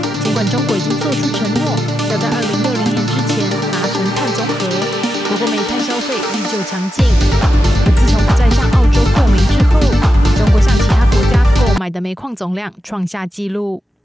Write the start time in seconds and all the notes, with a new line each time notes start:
0.03 A#2 D3 G3 A3 D4 G4 A#4, closed hi-hat, tambourine, riser
0.14 D4, closed hi-hat, tambourine
0.25 D4 G4, open hi-hat
0.36 G4 A4 A#4, closed hi-hat, tambourine
0.47 D4, closed hi-hat, tambourine
0.58 D4, closed hi-hat, tambourine
0.69 D4 F4 A4, open hi-hat
0.79 D4, closed hi-hat, tambourine
0.90 D4 G4, closed hi-hat, tambourine
1.01 G4 A4 A#4, closed hi-hat, tambourine
1.12 D4, open hi-hat
1.17 closed hi-hat
1.23 D4, closed hi-hat, tambourine
1.34 D4 G4 A#4, closed hi-hat, tambourine
1.45 D4, closed hi-hat, tambourine
1.56 G4 A#4, open hi-hat, high conga
1.66 D4 A4, closed hi-hat, tambourine
1.77 F4 A4, closed hi-hat, tambourine
1.88 D4, closed hi-hat, tambourine
1.99 D4, open hi-hat
2.10 F4 A4, closed hi-hat, tambourine
2.21 D4 G4, closed hi-hat, tambourine
2.32 D4 A4, open hi-hat, tambourine, high conga
2.42 A#3 G4, open hi-hat
2.53 D4, closed hi-hat, tambourine
2.64 D4, closed hi-hat, tambourine
2.75 F4 A4, closed hi-hat, tambourine
2.86 D4 G4, open hi-hat, high conga
2.91 closed hi-hat
2.97 D4 A4, closed hi-hat, tambourine, high conga
3.08 F4 A4, closed hi-hat, tambourine
3.18 D4, closed hi-hat, tambourine
3.29 D4 F4 A4, open hi-hat
3.40 D4, closed hi-hat, tambourine
3.51 G4 A#4 D5, closed hi-hat, tambourine
3.62 G4 A4, closed hi-hat, tambourine
3.73 G4, open hi-hat
3.84 D4 A#4 D5, closed hi-hat, tambourine
3.95 D4 G4, closed hi-hat, tambourine
4.05 G4, closed hi-hat, tambourine
4.16 G4 A4 C5, open hi-hat
4.27 G4 A4, closed hi-hat, tambourine
4.38 G4, closed hi-hat, tambourine
4.49 D4 A#4 D5, closed hi-hat, tambourine
4.60 D4 G4, open hi-hat
4.65 closed hi-hat
4.71 G4, closed hi-hat, tambourine
4.82 G4 A#4 D5, closed hi-hat, tambourine
4.92 G4 A4, closed hi-hat, tambourine
5.03 A#4 D5, open hi-hat, high conga
5.14 D4 G4, closed hi-hat, tambourine
5.25 D4 G4 A#4, closed hi-hat, tambourine
5.36 D4, closed hi-hat, tambourine
5.47 D4 G4, open hi-hat
5.58 G4 A4 A#4, tambourine
5.68 D4, closed hi-hat, tambourine
5.79 D4, open hi-hat, tambourine, high conga
5.90 D4 F4 A4, open hi-hat
6.01 D4, closed hi-hat, tambourine
6.12 D4 G4, closed hi-hat, tambourine
6.23 G4 A4 A#4, closed hi-hat, tambourine
6.34 D4, open hi-hat, high conga
6.39 closed hi-hat
6.45 D4, closed hi-hat, tambourine, high conga
6.99 D3 G3 A3 A#3 D4 G4 A#4, kick, closed hi-hat, crash, tambourine, downlifter
7.10 G1 D4, closed hi-hat
7.21 G1 D4 G4, open hi-hat, tambourine
7.32 G1 G4 A4 A#4, closed hi-hat, tambourine
7.42 D4, kick, clap, closed hi-hat
7.53 G1 D4, closed hi-hat
7.64 G1 D4 F4 A4, open hi-hat, tambourine
7.75 G1 D4, closed hi-hat, tambourine
7.86 D4 G4, kick, closed hi-hat, tambourine
7.97 G1 G4 A4 A#4, closed hi-hat
8.08 G1 D4, open hi-hat, tambourine
8.13 closed hi-hat
8.18 G1 D4, closed hi-hat, tambourine
8.29 D4 G4 A#4, kick, clap, closed hi-hat, tambourine
8.40 G1 D4, closed hi-hat
8.51 G1 G4 A#4, open hi-hat, tambourine, high conga
8.62 A1 D4 A4, closed hi-hat, tambourine
8.73 F4 A4, kick, closed hi-hat, tambourine
8.84 G1 D4, closed hi-hat
8.95 G1 D4, open hi-hat, tambourine
9.05 G1 F4 A4, closed hi-hat, tambourine
9.16 D4 G4, kick, clap, closed hi-hat, tambourine
9.27 G1 D4 A4, open hi-hat, high conga
9.38 G1 A#3 G4, open hi-hat, tambourine
9.49 G1 D4, closed hi-hat, tambourine
9.60 D4, kick, closed hi-hat, tambourine
9.71 G1 F4 A4, closed hi-hat
9.81 G1 D4 G4, open hi-hat, tambourine, high conga
9.87 closed hi-hat
9.92 G1 D4 A4, closed hi-hat, tambourine, high conga
10.03 F4 A4, kick, clap, closed hi-hat
10.14 G1 D4, closed hi-hat
10.25 G1 D4 F4 A4, open hi-hat, tambourine
10.36 A1 D4, closed hi-hat, tambourine
10.47 G4 A#4 D5, kick, closed hi-hat, tambourine
10.58 G1 G4 A4, closed hi-hat
10.68 G1 G4, open hi-hat, tambourine
10.79 G1 D4 A#4 D5, closed hi-hat, tambourine
10.90 D4 G4, kick, clap, closed hi-hat, tambourine
11.01 G1 G4, closed hi-hat
11.12 G1 G4 A4 C5, open hi-hat, tambourine
11.23 G1 G4 A4, closed hi-hat, tambourine
11.34 G4, kick, closed hi-hat, tambourine
11.45 G1 D4 A#4 D5, closed hi-hat
11.55 G1 D4 G4, open hi-hat, tambourine
11.61 closed hi-hat
11.66 G1 G4, closed hi-hat, tambourine